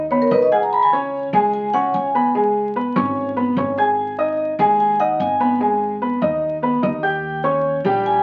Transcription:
Already playing: D#2
0.11 B3 B4 C#5 B5
0.22 A#4
0.31 C#2 D#4 B4 D#5 D#6
0.42 D#5
0.52 G#4 F#5 G#5 G#6
0.63 A#5
0.73 B5
0.83 G#5
0.93 C#4 C#5 C#6
1.33 C#2 G#3 G#4 G#5
1.53 G#5
1.74 C#4 C#5 F#5 C#6
1.94 C#2 G#5
2.15 B3 B4 B5
2.35 G#3 G#4 G#5
2.76 B3 B4 B5
2.96 G#1 C#4 C#5 C#6
3.36 B3 B4 B5
3.57 G#1 C#4 C#5 C#6
3.78 G#4 G#5 G#6
4.18 D#4 D#5 D#6
4.59 D#2 G#3 G#4 G#5
4.80 G#5
5.00 D#4 D#5 F#5 D#6
5.20 G#1 G#5
5.40 B3 B4 B5
5.60 G#3 G#4 G#5
6.02 B3 B4 B5
6.22 D#2 D#4 D#5 D#6
6.62 B3 B4 B5
6.82 D#2 D#4 D#5 D#6
7.03 G4 G5 G6
7.44 C#4 C#5 C#6
7.84 A#1 G3 G4 G5
8.06 G#5

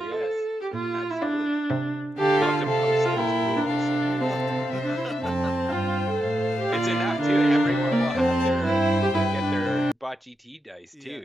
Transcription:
Already playing: F4 C5
0.12 A4
0.23 C5 F5
0.61 G4
0.73 A#2 F4
1.11 E4
1.22 D4 D5 F5
1.70 C3 C5 E5
2.18 D3 G4 A4 F5
2.42 F4
2.66 C3 A4 F5
3.05 F4
3.16 A#2 E4 A#4 G5
3.57 D4
3.67 C3 D4 A4 F5
4.21 C4 A4 F5
4.70 C3 C5 E5
4.85 D4
4.97 E4
5.10 D4 E5
5.22 F2 C4 A4 A5
5.48 C5
5.72 G2 F4 G5
6.10 A4
6.23 A2 F5
6.60 G4
6.71 A#2 F4 D5
7.08 E4
7.20 D3 D4 A#4 F5
7.68 C3 C5 E5
7.92 A#3 D5
8.16 F2 C4 C5 A5
8.39 A5
8.64 G2 E4 C5 G5
9.02 G4
9.14 G2 E4 B4
9.41 D4
9.66 C3 D4 C5 G5

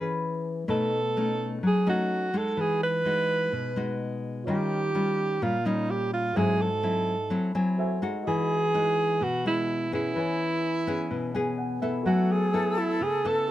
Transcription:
Already playing: E3 C#4 G#4
0.00 B4
0.68 B2 A3 C#4 D#4 A4
1.17 A3 C#4 D#4
1.63 F#3 G#4
1.86 A3 C#4 D#4 F#4
2.34 G#3 D#4 F#4 A4
2.57 E3 G#4
2.83 B4
3.05 G#3 D#4 F#4
3.52 B2
3.76 G#3 D#4 F#4
4.44 D#3 F4 C#5 D#5
4.48 G3 C#4 F4 G4 G5
4.95 G3 C#4 F4
5.42 A#2 G3 C#4 F4
5.65 G3 C#4 D#4 F4
5.90 G4
6.13 F4
6.33 G#2 F#3 F#4 G#4 A4 C5
6.37 C4 E4 E5 G#5
6.61 A4
6.83 F#3 C4 E4
7.30 F#3 C4 E4
7.55 F#3 C4 E4 G#5
7.78 F#4 A4 C5 E5 G#5
8.02 G#3 D#4 F#4
8.23 E4 F#4 D#5
8.27 E3 G#4 G#5
8.74 G#3 D#4 F#4
9.21 B2 F#4
9.45 G#3 E4 F#4
9.92 B3 C#4 E4 G#4
10.13 E3 E4 B4
10.17 C#5 G#5
10.87 B3 C#4 G#4
11.11 B2
11.34 B3 C#4 G#4 G#5
11.58 F#5
11.82 B3 E4 A4 E5
12.02 F#3 A3 F#4 A4 B4
12.06 F#4 E5 G#5
12.31 G#4
12.54 B3 E4 A4
12.78 E4
13.01 C#3 G#4
13.25 B3 E4 A4

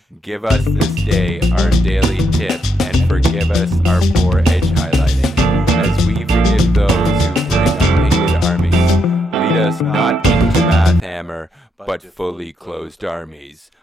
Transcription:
0.50 G1 C3, kick, closed hi-hat, claves, shekere
0.67 D3
0.80 E3, closed hi-hat, high conga, shekere
0.97 G1, closed hi-hat, claves, shekere
1.11 F3, closed hi-hat, shekere
1.28 muted fingered electric bass stroke, high conga
1.41 A#1 F3, snare, closed hi-hat, claves, shekere
1.58 G3, shekere
1.72 F3, kick, closed hi-hat, high conga, shekere
1.88 kick
2.02 G1, kick, snare, closed hi-hat, high conga, claves, shekere
2.19 E3, closed hi-hat, high conga, shekere
2.33 closed hi-hat, high conga, shekere
2.49 snare, claves
2.63 G1, closed hi-hat, shekere
2.80 snare, closed hi-hat, high conga, shekere
2.93 F1 C3, kick, closed hi-hat, claves, shekere
3.10 C2 D3, kick
3.24 E3, muted fingered electric bass stroke, closed hi-hat, high conga, shekere
3.40 E1, closed hi-hat, claves, shekere
3.55 F3, closed hi-hat, shekere
3.70 F1, high conga
3.85 F3, open hi-hat, claves, shekere
4.01 G3, closed hi-hat, shekere
4.15 E1 F3, kick, closed hi-hat, high conga, shekere
4.32 E1, kick, high conga
4.46 snare, closed hi-hat, high conga, claves, shekere
4.62 F1 E3, closed hi-hat, high conga, shekere
4.77 closed hi-hat, high conga, shekere
4.93 C2 D3, snare, claves
5.07 kick, open hi-hat, shekere
5.23 snare, closed hi-hat, high conga, shekere
5.37 G1 C3 F3 A#3 D4 A4, kick, closed hi-hat, claves, shekere
5.54 D3
5.67 E3 F3 A#3 D4 A4, closed hi-hat, high conga, shekere
5.83 G1, closed hi-hat, claves, shekere
5.98 F3, closed hi-hat, shekere
6.14 muted fingered electric bass stroke, high conga
6.29 A#1 F3 A#3 D4 A4, closed hi-hat, claves, shekere
6.45 G3, shekere
6.59 F3, kick, closed hi-hat, high conga, shekere
6.75 kick, high conga
6.89 G1 F3 A#3 D4 A4, kick, snare, closed hi-hat, high conga, claves, shekere
7.05 E3 A#3 D4 A4, closed hi-hat, shekere
7.20 closed hi-hat, high conga, shekere
7.36 D3, snare, claves
7.50 G1 F3 A#3 D4 A4, closed hi-hat, shekere
7.66 snare, closed hi-hat, high conga, shekere
7.80 F1 C3 G3 C4 E4 A4, kick, closed hi-hat, claves, shekere
7.97 C2 D3, kick
8.10 E3 G3 C4 E4 A4, muted fingered electric bass stroke, closed hi-hat, high conga, shekere
8.27 E1, closed hi-hat, claves, shekere
8.42 F3, closed hi-hat, shekere
8.58 F1, high conga
8.72 F3 G3 C4 E4 A4, open hi-hat, claves, shekere
8.88 G3, closed hi-hat, shekere
9.04 F3
9.33 G3 C4 E4 A4
9.49 E3 C4 E4 A4
9.80 D3
9.94 G3 C4 E4 A4
10.24 G1 C3 F3 A#3 D4 A4, kick, crash, low conga, claves, shekere
10.41 A#2, kick, closed hi-hat, low conga
10.55 E3 F3 A#3 D4 A4, closed hi-hat, high conga, shekere
10.71 E2, closed hi-hat, claves, shekere
10.85 F3, closed hi-hat, shekere

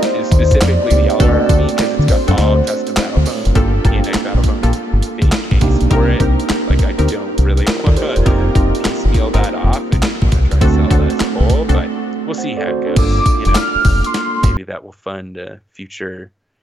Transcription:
Already playing: A#3 C4 D#4 G4
0.03 C5, snare, closed hi-hat
0.32 D#2, kick, closed hi-hat, tambourine
0.51 kick, closed hi-hat
0.61 F2 D5, snare, clap, closed hi-hat, tambourine
0.90 C#2 A#3 C4 D#4 G4, closed hi-hat, tambourine
1.10 closed hi-hat
1.19 D2 A3 C4 D4 F#4 A4 D5, kick, closed hi-hat, tambourine
1.49 D2 C4 D4 F#4 A4, kick, closed hi-hat, tambourine
1.69 closed hi-hat
1.79 muted fingered electric bass stroke, snare, clap, closed hi-hat, tambourine
1.99 D3
2.08 C5, kick, open hi-hat, tambourine
2.27 F#2 C4 D4 F#4 A4, closed hi-hat
2.38 D2, snare, closed hi-hat
2.67 closed hi-hat, tambourine
2.87 closed hi-hat
2.97 muted fingered electric bass stroke, snare, clap, closed hi-hat, tambourine
3.16 D2
3.26 open hi-hat, tambourine
3.45 F#1, closed hi-hat
3.54 G1 A#3 D4 F4 G4 A4, kick, closed hi-hat
3.84 G1 A#3 F4 G4 A4, kick, closed hi-hat
4.04 closed hi-hat
4.14 muted fingered electric bass stroke, snare, clap, closed hi-hat
4.34 A#1
4.44 kick, closed hi-hat
4.63 A#1 A#3 F4 G4 A4, closed hi-hat
4.73 closed hi-hat
4.93 G1
5.02 closed hi-hat
5.22 D2, kick, closed hi-hat
5.32 snare, clap, closed hi-hat
5.51 A#1, kick
5.60 C2 A#3 D4 D#4 G4, kick, closed hi-hat
5.81 B1, closed hi-hat
5.90 C2 C4 D#4 G4 A#4, kick, closed hi-hat
6.20 C2 C4 D#4 G4 A#4, kick, closed hi-hat
6.40 closed hi-hat
6.49 muted fingered electric bass stroke, snare, clap, closed hi-hat
6.70 C2
6.79 kick, closed hi-hat
6.98 D2 C4 D#4 G4 A#4, closed hi-hat
7.09 closed hi-hat
7.38 C2, closed hi-hat
7.57 closed hi-hat
7.67 F4 A#4, muted fingered electric bass stroke, snare, clap, closed hi-hat
7.87 D#2 A4 D5, kick
7.96 G4 C5, closed hi-hat
8.16 E1 F4 A#4, closed hi-hat
8.25 F1 A#3 C4 D#4 F4 G4 A#4, kick, closed hi-hat
8.55 F1 C4 D#4 F4 A#4, kick, closed hi-hat
8.75 closed hi-hat
8.85 muted fingered electric bass stroke, snare, clap, closed hi-hat
9.05 G1
9.14 kick, closed hi-hat
9.33 G1 C4 D#4 F4 A#4, closed hi-hat
9.44 closed hi-hat
9.64 F1
9.73 closed hi-hat
9.92 C2, kick, closed hi-hat
10.03 snare, clap, closed hi-hat
10.22 A#1, kick
10.32 C2, kick, closed hi-hat
10.51 C#2, closed hi-hat
10.60 D2 A3 C4 D4 F#4 A4, kick, closed hi-hat
10.90 D2 C4 D4 F#4 A4, kick, closed hi-hat
11.10 closed hi-hat
11.20 muted fingered electric bass stroke, snare, clap, closed hi-hat
11.40 C2
11.50 kick, closed hi-hat
11.69 C2 C4 D4 F#4 A4, closed hi-hat
12.38 C5 F#5
12.57 A4 D5
12.67 F#4 C5
12.87 D4 A4
12.95 G1 A#3 D4 F4 A4 D6, kick, closed hi-hat, crash, tambourine
13.26 kick, closed hi-hat, tambourine
13.45 F1 D6, closed hi-hat
13.55 F6, snare, clap, closed hi-hat, tambourine
13.75 muted fingered electric bass stroke
13.85 F1, kick, open hi-hat, tambourine
14.04 C6, closed hi-hat
14.14 snare, closed hi-hat
14.43 G1, kick, closed hi-hat, tambourine

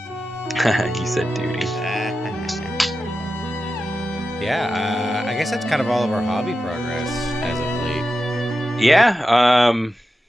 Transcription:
0.07 B2 F#4 F#5
0.45 D#4
0.81 F#4 A4
1.17 D#4 B4
1.21 E5
1.56 F#4 A4 F#5
1.95 D#4
2.24 A5
2.32 E2 G3 G4 G5
2.67 B3 B4
3.05 G3 G4 B5
3.43 B3
3.79 G3 B4 G5
4.18 B3
4.54 A2 A3 A4 F#5
4.93 C4
5.28 A3 D5
5.66 C4 E5
6.00 A3 C5 F#5
6.37 C4
6.72 B2 B3 B4 G5
7.06 D4 D5
7.42 B3 E5 B5
7.76 D4 D5
8.15 B3
8.51 D4
8.85 G4 E5 G5

